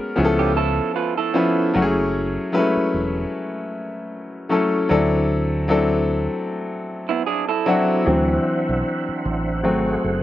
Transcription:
Already playing: grand piano G#3 B3 C#4 F#4 A#4
0.16 fingered electric bass C#2, grand piano F3 B3 C#4 E4 G#4
0.24 grand piano A4
0.39 clean electric guitar C#4 G4
0.57 clean electric guitar E4 A4
0.96 clean electric guitar F4 B4
1.17 clean electric guitar E4 A4
1.34 grand piano F3 B3 C#4 E4 B4
1.74 fingered electric bass F#1, grand piano F#3 A3 C#4 E4 F#4
1.82 grand piano G#4
2.52 grand piano F#3 G#3 C#4 E4 B4
2.59 grand piano A3
2.77 muted fingered electric bass stroke
2.94 fingered electric bass E1
4.49 grand piano F#3 A3 C#4 E4 A4
4.89 fingered electric bass D2, grand piano F#3 C4 D4 E4 A4
5.68 grand piano F#3 C4 D4 E4 A4
7.09 clean electric guitar B3 E4
7.26 clean electric guitar D4 G#4
7.49 clean electric guitar E4 A4
7.66 grand piano F#3 C4 D4 E4 F#4
8.05 fingered electric bass D2, grand piano E3 F#3 C4, tonewheel organ D4 C5 E5 F#5
8.69 fingered electric bass B1
9.09 muted fingered electric bass stroke
9.25 fingered electric bass A1
9.63 fingered electric bass G#1, grand piano F#3 A3 C4, tonewheel organ A3 G#4
10.04 fingered electric bass F#1

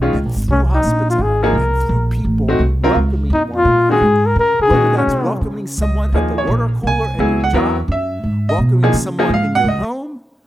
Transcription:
Already playing: upright bass B1
0.02 upright piano D#3 G#3 C#4 F4
0.13 upright bass C#2
0.25 upright bass A#1
0.36 upright bass G#1
0.48 upright bass C2, flugelhorn C#4
0.74 flugelhorn D#4
0.84 upright bass A#1
1.10 flugelhorn F4
1.19 upright bass G#1, flugelhorn G#4
1.43 upright piano F3 A#3 D#4 G#4, flugelhorn A#4
1.53 upright bass C2
1.89 upright bass A#1
2.25 upright bass A1
2.48 upright piano A3 C4 D#4 F#4
2.59 upright bass C2
2.84 upright piano F#3 C4 F4 A#4
2.95 upright bass C#2
3.30 upright bass F2, flugelhorn D#4
3.56 flugelhorn F4
3.65 upright bass A#2
3.89 upright piano D#3 G#3 C#4 F#4, flugelhorn G#4
4.01 upright bass G#2
4.26 flugelhorn A#4
4.36 upright bass C#3, flugelhorn A#4
4.59 flugelhorn G#4, muted upright bass stroke
4.70 upright bass A#2, upright piano D#3 G#3 C#4 F#4
4.97 flugelhorn C#4
5.07 upright bass C3
5.41 upright bass C#3
5.78 upright bass C#2
5.82 upright piano D#5
6.12 upright bass D#2, upright piano F3 A#3 D#4 G#4
6.38 upright piano C#5
6.47 upright bass A#1
6.83 upright bass C2, upright piano G#5
7.19 upright bass C#2, upright piano F#3 B3 E4 G#4
7.44 upright piano F#5
7.53 upright bass E2, upright piano F#3 B3 E4 A#4
7.88 upright bass F#2, upright piano E5
8.24 upright bass G#2
8.49 upright piano D#5
8.59 upright bass B2
8.83 upright piano F3 A#3 D#4 G#4
8.93 upright bass C#3
9.19 upright piano F3 A#3 D#4 G#4 D#5
9.29 upright bass G#2
9.34 upright piano F5
9.55 upright piano F#5
9.64 upright bass C#2
9.68 upright piano D#5

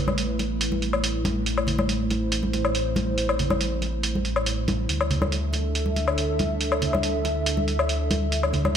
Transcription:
Already playing: detuned saw bass A1, analog synth pad A3 E4 B4
0.08 high conga, low woodblock
0.18 closed hi-hat
0.39 closed hi-hat, muted conga
0.61 closed hi-hat
0.72 high conga
0.82 closed hi-hat
0.93 low woodblock
1.04 closed hi-hat
1.25 closed hi-hat, high conga
1.46 analog synth pad C5, closed hi-hat
1.57 low woodblock
1.67 closed hi-hat, low conga
1.79 high conga, low woodblock
1.89 closed hi-hat
2.10 closed hi-hat, muted conga
2.32 closed hi-hat
2.43 high conga
2.53 closed hi-hat, muted conga
2.65 low woodblock
2.75 closed hi-hat
2.96 closed hi-hat, high conga
3.18 closed hi-hat
3.29 low woodblock
3.39 closed hi-hat, low conga
3.50 high conga, low woodblock
3.61 closed hi-hat
3.82 closed hi-hat, muted conga
4.03 closed hi-hat
4.15 high conga
4.25 closed hi-hat
4.36 low woodblock
4.46 closed hi-hat
4.68 closed hi-hat, high conga
4.89 detuned saw bass D2, analog synth pad D4 A4 E5, closed hi-hat
5.01 low woodblock
5.10 closed hi-hat, low conga
5.22 high conga, low woodblock
5.32 closed hi-hat
5.53 closed hi-hat, muted conga
5.75 closed hi-hat
5.86 high conga
5.96 closed hi-hat, muted conga
6.08 low woodblock
6.18 closed hi-hat
6.39 closed hi-hat, high conga
6.61 closed hi-hat
6.72 low woodblock
6.82 closed hi-hat, low conga
6.93 high conga, low woodblock
7.03 closed hi-hat
7.25 closed hi-hat, muted conga
7.46 closed hi-hat
7.57 high conga
7.68 closed hi-hat
7.79 low woodblock
7.89 closed hi-hat
8.11 closed hi-hat, high conga
8.32 closed hi-hat
8.43 low woodblock
8.53 closed hi-hat, low conga
8.65 high conga, low woodblock

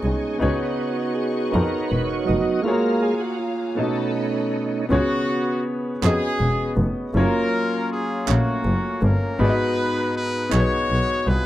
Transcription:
Already playing: grand piano B2 B3 D#4 F#4 G#4 C#5 D#5, tonewheel organ G#4, string section D#5 G#5 C#6
0.03 double bass C2, tonewheel organ G#3 C#4 D#4
0.38 double bass C#2, grand piano C#3 B3 D#4 F#4 G#4, tonewheel organ B3 F#4
0.42 tonewheel organ D#4, grand piano C#5, string section C#5 C#6
1.15 tonewheel organ G#4
1.51 double bass F2, grand piano B3 D#4 F#4 G#4, tonewheel organ A#4
1.55 grand piano A#4
1.88 double bass E1, tonewheel organ B4
2.07 tonewheel organ C#5
2.25 tonewheel organ F#3 B3 D#4 D#5
2.30 double bass F1
2.62 tonewheel organ G#3 A#3 A#4 F5, grand piano A3 F4 F#4
2.66 grand piano G#4 C#5, string section F5 G#5 A#5
2.71 grand piano A#3
3.02 tonewheel organ G#4
3.20 tonewheel organ F#4
3.39 tonewheel organ F4
3.75 grand piano B2 B3 D#4 F#4, tonewheel organ A3 C#4 D#4 A4
3.79 grand piano A4 D#5, string section D#5 A5 B5
4.89 double bass C#2, grand piano C#3 B3 C#4 F4 G#4 C#5, horn section B3 F#4
4.97 grand piano F#4
6.02 double bass F2, grand piano B3 C#4 F#4 G#4, horn section G#4, clap
6.06 horn section B3, grand piano D#5
6.40 double bass E1
6.78 double bass F1
7.13 double bass F#1, grand piano F#3 A3 C#4 F4 C#5
7.18 grand piano A#3, horn section C#4 F4 A#4
7.91 horn section G#4
8.26 double bass A#1, grand piano A3 C#4 F#4 C#5 F5, horn section F#4, clap
8.30 horn section A#3 C#4, grand piano A#3
8.65 double bass F#1
9.02 double bass G1, horn section A#4
9.39 double bass G#1, grand piano G#2 B3 D#4 F#4 G#4 D5, horn section D#4 F#4 B4
9.50 grand piano D#5
10.15 horn section B4
10.49 double bass B1, grand piano B3 D#4 F#4 G#4, horn section F#4 C#5, clap
10.54 grand piano B4
10.60 grand piano C#5
10.90 double bass B1
11.26 double bass C2, horn section F4 G#4 B4

